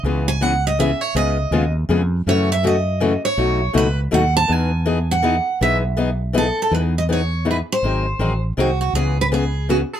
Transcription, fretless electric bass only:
X:1
M:3/4
L:1/8
Q:"Swing" 1/4=162
K:E
V:1 name="Fretless electric bass" clef=bass
C,,6 | C,,2 D,,2 ^E,,2 | F,,6 | B,,,2 C,,2 D,,2 |
E,,6 | B,,,6 | E,,6 | G,,,2 A,,,2 ^B,,,2 |
C,,6 |]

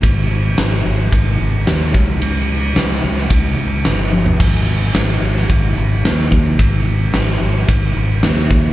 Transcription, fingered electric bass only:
X:1
M:4/4
L:1/8
Q:1/4=110
K:Cphr
V:1 name="Fingered electric bass" clef=bass
A,,,2 A,,, A,,, A,,, A,,, E,, D,, | D,,2 D,, D,, D,, D,, G,,,2 | A,,,2 A,,, A,,, A,,, A,,, E,,2 | A,,,2 A,,, A,,, A,,, A,,, E,,2 |]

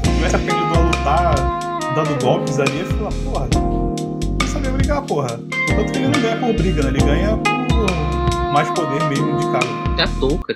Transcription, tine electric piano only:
X:1
M:4/4
L:1/16
Q:"Swing 16ths" 1/4=69
K:Bbmix
V:1 name="Tine electric piano"
[E,A,B,CF]6 z4 [D,E,A,B,CA]4- [D,E,A,B,CA] z | [E,G,B,CF]6 z4 [E,G,B,Cd]4- [E,G,B,Cd] z | [E,A,B,CF]6 z4 [E,A,B,CF]4- [E,A,B,CF] z |]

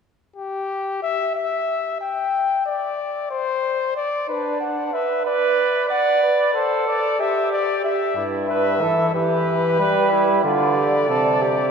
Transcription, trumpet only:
X:1
M:3/4
L:1/8
Q:1/4=92
K:Gmix
V:1 name="Trumpet"
z G2 e e2 | g2 d2 c2 | d B ^f e d2 | ^f B c d e d |
e z e2 B2- | B2 d4 |]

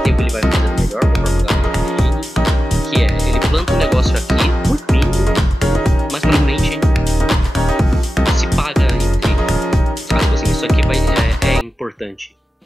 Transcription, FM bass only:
X:1
M:4/4
L:1/16
Q:"Swing 16ths" 1/4=124
K:Ebmix
V:1 name="FM bass" clef=bass
F,,, z2 C,, z2 F,,, z2 F,,,2 z F,,, z E,,, z | E,,, z2 B,,, z2 E,,, z2 E,,,2 z E,,, z E,,, z | F,,, z2 C,, z2 F,,, z2 F,,,2 z F,,, z F,,, z | E,,, z2 B,,, z2 E,,, z2 E,,,2 z E,,, z E,,, z |
F,,, z2 C,, z2 F,,, z2 F,,,2 z F,,, z E,,, z | E,,, z2 B,,, z2 E,,, z2 E,,,2 z E,,, z E,,, z |]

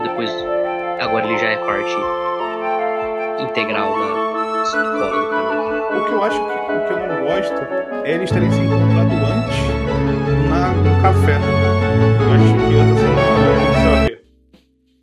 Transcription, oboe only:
X:1
M:3/4
L:1/8
Q:1/4=154
K:F
V:1 name="Oboe"
A6 | A6- | A6 | [K:A] A A A A A A |
B B B B B B | B B B B B B | A A A A G G | z6 |
z6 | z6 | z6 | [K:Amix] z6 |]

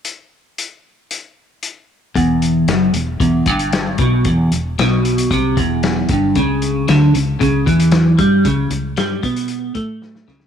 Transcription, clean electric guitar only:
X:1
M:4/4
L:1/8
Q:1/4=114
K:Edor
V:1 name="Clean electric guitar" clef=bass
z8 | E,,2 F,, E,, E,, G,,2 B,, | E,, E,, B,,2 =C, E,,2 G,, | C,2 D, C, C, E,2 G, |
C, C, G, B,2 A,2 C, |]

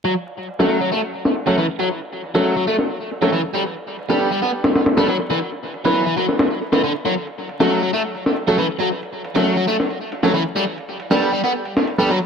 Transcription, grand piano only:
X:1
M:4/4
L:1/16
Q:1/4=137
K:F#phr
V:1 name="Grand piano"
z4 z [F,A,CA] z6 z [F,A,CA] z2 | z4 z [F,A,CA] z6 z [F,A,CA] z2 | z4 z [G,B,DA] z6 z [G,B,DA] z2 | z4 z [F,B,EB] z8 z2 |
z4 z [F,A,CA] z6 z [F,A,CA] z2 | z4 z [F,A,CA] z6 z [F,A,CA] z2 | z4 z [G,B,DA] z6 z [G,B,DA] z2 |]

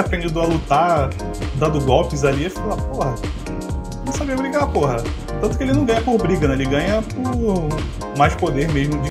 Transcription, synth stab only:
X:1
M:4/4
L:1/16
Q:"Swing 16ths" 1/4=132
K:Fdor
V:1 name="Synth stab"
z3 [A,EFc] z2 [A,EFc] z [A,EFc] z [A,EFc] z3 [A,EFc]2- | [A,EFc]3 [A,EFc] z2 [A,EFc] z [A,EFc] z [A,EFc] z3 [_G,_DEB]2- | [_G,_DEB]3 [G,DEB] z2 [G,DEB] z [G,DEB] z [G,DEB] z3 [B,F=G=d]2- | [B,FGd]3 [B,FGd] z2 [B,FGd] z [B,FGd] z [B,FGc] [B,FGd] z3 [B,FGc] |
z3 [A,EFc] z2 [A,EFc] z [A,EFc] z [A,EFc] z3 [A,EFc]2 |]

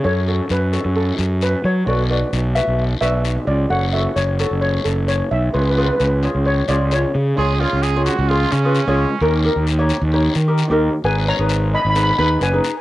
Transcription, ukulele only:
X:1
M:4/4
L:1/16
Q:1/4=131
K:F#m
V:1 name="Ukulele"
[FAc] z [FAc]2 z2 [FAc]4- [FAc] z4 z | [FBd] z [FBd]2 z2 [FBe]2 z2 [FBd]4 z2 | [FAc] z [FAc]2 z2 [FAc]4- [FAc] z4 z | [^EGc] z [EGB]2 z2 [EGc]2 z2 [EGc]4 z2 |
[^EGc] z [EGc]2 z [EGc]2 z [EGc]2 z [EGB] z [EGc]2 z | [^D=G^A] z [DGA]2 z [DGc]2 z [DGc]2 z [DGA] z [DGA]2 z | [K:G#m] [DGB]2 z [DGB]3 z2 [DGB] z [DGB]2 z [DGB]2 z |]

